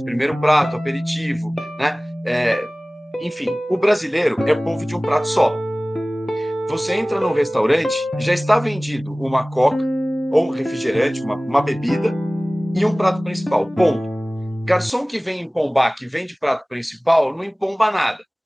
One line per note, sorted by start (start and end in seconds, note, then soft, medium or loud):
0.00 0.31 C3 medium
0.00 0.30 D3 medium
0.00 0.59 D4 medium
0.00 0.59 F#4 medium
0.00 0.59 C5 medium
0.00 0.60 E5 medium
0.32 0.62 D3 medium
0.62 4.33 E3 medium
0.62 1.57 E5 loud
1.58 2.50 D5 loud
2.52 4.38 D5 medium
3.14 3.44 B4 soft
3.47 4.39 B4 medium
4.38 8.12 A2 medium
4.38 8.10 C#4 soft
4.38 5.95 E4 soft
4.38 6.88 G4 soft
4.38 5.02 C#5 medium
5.04 6.27 A4 medium
5.96 8.16 E4 soft
6.29 7.84 A4 medium
6.89 7.19 G4 soft
7.21 8.14 B4 medium
7.85 10.02 C5 medium
8.13 10.94 D3 medium
9.71 11.89 C4 soft
10.66 11.90 E4 soft
10.94 11.57 C3 medium
11.59 11.88 D3 soft
11.88 13.72 E3 medium
11.88 13.76 G3 medium
11.88 13.45 D4 medium
11.88 13.73 G4 soft
11.88 13.73 B4 medium
13.47 13.73 D4 medium
13.76 14.90 A2 medium
13.76 14.90 A3 medium
13.76 14.90 E4 medium
13.76 14.90 G4 medium
13.76 14.90 C#5 medium